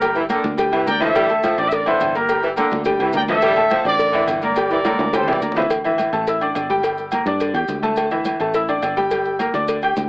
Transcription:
Already playing: G1 G4 A#4
0.01 G3 G4 G5, cowbell, high conga, low agogo, maracas
0.15 E3, high conga, maracas
0.29 D3 A#3 A#4 A#5, cowbell, high conga, low agogo, maracas
0.43 D2, cowbell, high conga, maracas
0.57 G3 G4 G5, cowbell, high conga, low agogo, maracas
0.72 C2 E3, high conga, low agogo, maracas
0.86 D2 A#3 A#4 D5 G5 A#5, cowbell, high conga, maracas
1.00 E3 F3 E4 A4 E5, cowbell, high conga, low agogo, maracas
1.15 G3, cowbell, low agogo, maracas
1.29 A3 A4 A5, high conga, low agogo, maracas
1.43 F3, cowbell, high conga, low agogo, maracas
1.58 A1 D4 A#4 D5 D6, low agogo, maracas
1.66 E5
1.71 A#4 D5, cowbell, high conga, maracas
1.86 D3 E3 E4 A4 C5 E5, high conga, low agogo, maracas
2.00 G1, cowbell, high conga, low timbale, low agogo, maracas
2.14 A#3 G4 A#4 A#5, cowbell, maracas
2.29 G3 G4 G5, cowbell, high conga, low agogo, maracas
2.43 E3, high conga, maracas
2.56 D3 A#3 A#4 A#5, cowbell, high conga, low agogo, maracas
2.71 D2, cowbell, high conga, maracas
2.85 G3 G4 G5, cowbell, low agogo, maracas
2.99 C2 E3, high conga, low agogo, maracas
3.13 D2 A#3 A#4 D5 G5 A#5, cowbell, high conga, maracas
3.28 E3 F3 E4 A4 E5, cowbell, high conga, low agogo, maracas
3.42 G3, cowbell, low agogo, maracas
3.56 A3 A4 A5, high conga, low agogo, maracas
3.70 F3, cowbell, high conga, low agogo, maracas
3.85 A1 D4 A#4 D5 D6, low agogo, maracas
3.99 cowbell, high conga, maracas
4.13 D3 E3 E4 E5, high conga, low agogo, maracas
4.28 G1, cowbell, high conga, low timbale, low agogo, maracas
4.42 A#3 A#4 D5 A#5, cowbell, high conga, maracas
4.56 G3 G4 G5, cowbell, high conga, low agogo, maracas
4.70 E3 A#4 D5, high conga, maracas
4.85 D3 A#3 A#4 A#5, cowbell, high conga, high timbale, low agogo, maracas
4.94 high conga
4.99 D2, cowbell, high timbale, maracas
5.04 high conga
5.13 G3 G4 A4 C5 G5, cowbell, high timbale, low agogo, maracas
5.23 E3, low conga
5.28 C2 A#4 D5, low timbale, low agogo, maracas
5.33 low conga
5.42 D2 A#3 A#4 A#5, cowbell, maracas
5.52 F3, low conga
5.56 E3 E4 E5, cowbell, low timbale, low agogo, maracas
5.62 low conga
5.70 cowbell, high conga, low agogo, maracas
5.84 E3 E4 E5, high conga, low agogo, maracas
5.98 cowbell, high conga, low agogo, maracas
6.13 A1 A3 A4 A5, low agogo, maracas
6.27 E4 E5 E6, cowbell, high conga, maracas
6.41 D4 D5 D6, high conga, low agogo, maracas
6.55 G1, cowbell, high conga, low timbale, low agogo, maracas
6.70 G3 G4 G5, cowbell, high conga, maracas
6.83 G3 G4 G5, cowbell, low agogo, maracas
6.98 high conga, maracas
7.11 A#3 A#4 A#5, cowbell, high conga, low agogo, maracas
7.26 G2 D4 D5 D6, cowbell, high conga, maracas
7.40 cowbell, high conga, low agogo, maracas
7.54 E2 G4 G5 G6, high conga, low agogo, maracas
7.68 D2, cowbell, high conga, maracas
7.83 A3 A4 A5, cowbell, high conga, low agogo, maracas
7.96 cowbell, high conga, low agogo, maracas
8.11 E3 E4 E5, high conga, low agogo, maracas
8.25 cowbell, high conga, low agogo, maracas
8.39 A1 A3 A4 A5, high conga, low agogo, maracas
8.54 E4 E5 E6, cowbell, high conga, maracas
8.68 D4 D5 D6, high conga, low agogo, maracas
8.82 G1, cowbell, high conga, low timbale, low agogo, maracas
8.97 G3 G4 G5, cowbell, high conga, maracas
9.11 G3 G4 G5, cowbell, high conga, low agogo, maracas
9.25 high conga, maracas
9.39 A#3 A#4 A#5, cowbell, high conga, low agogo, maracas
9.54 D2 D4 D5 D6, cowbell, high conga, maracas
9.68 cowbell, high conga, low agogo, maracas
9.82 G4 G5 G6, high conga, low agogo, maracas
9.96 D2, cowbell, high conga, maracas

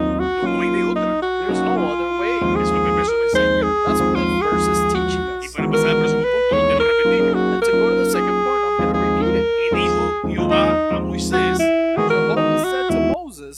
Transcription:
Already playing: D#2 F#3 A#3 C4 D#4 F4
0.20 F#4
0.42 F#3 A#3 C#4 D#4 F4
0.95 D#4
1.22 F#4
1.49 F#3 A#3 C#4 D#4 F#4 F#5
1.76 F4 G#5
2.41 D#2 F3 G#3 C4 D#4 F4
2.56 G#4
3.08 A#4
3.33 D#2 F3 G#3 C4 D#4 G#4 C5
3.63 G#4
3.87 D#2 F3 G#3 C4 D#4 F4
4.00 D#2 F3 G#3 C4 D#4 F4
4.15 F4
4.41 G#4
4.52 D#2 F3 G#3 C4 D#4 F4
4.95 F#4
5.58 D#3 E3 G#3 B3 D#4 F#4
5.73 A#4
6.24 B4
6.51 D#2 E3 G#3 B3 D#4 G#4 C#5
6.80 A#4
7.05 F#3 A#3 C#4 D#4 F4
7.19 F#3 A#3 C#4 D#4 G#4
7.34 F#4
7.62 A#4
7.73 F#3 A#3 C#4 D#4 F4
8.14 G#4
8.79 D#2 F3 G#3 C4 D#4 F4
8.94 G#4
9.22 A#4
9.71 D#2 F3 G#3 C4 D#4 F4 G#4
10.24 D#2 F3 G#3 C4 D#4 G#4
10.37 D#2 F3 G#3 C4 D#4 F4
10.50 D#4
10.91 D#2 F3 G#3 C4 D#4 F4
11.33 F#4
11.59 E4
11.97 D#3 E3 G#3 B3 D#4 F#4 G#4
12.10 A#4
12.36 D#4
12.64 F#4
12.89 D#2 E3 G#3 B3 D#4 E4 F#4

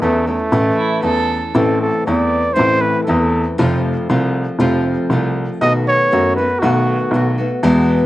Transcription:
0.02 E2 E3 A3 C#4 E4
0.27 A3 C#4 E4
0.52 A1 A2 E3 A3 C#4 E4
0.77 E4
1.02 E2 E3 A3 C#4 E4 A4
1.54 A1 A2 E3 A3 C4 E4 A4
1.82 A4
2.06 E2 E3 A3 C4 E4 D5
2.53 A2 E3 A3 C4 E4 C5
2.59 A1
2.81 B4
3.04 E3 A3 C4 A4
3.08 E2 E4
3.14 B4
3.21 A4
3.58 F1 F2 C3 F3 A3 C4 F4
4.09 C2 F3 A3 C4 F4
4.59 F1 F2 C3 F3 A3 C4 F4
5.10 C2 F3 A3 C4 F4
5.61 B1 B2 D#3 A3 B3 F#4 D#5
5.88 C#5
6.11 F#2 D#3 A3 B3 F#4
6.36 A3 B3 F#4 B4
6.59 B1 B2 D#3 A3 B3 F#4
6.64 F#4
7.11 B1 D#3 A3 B3
7.15 F#4
7.38 A3 B3 F#4
7.63 E2 B2 E3 G#3 B3 E4

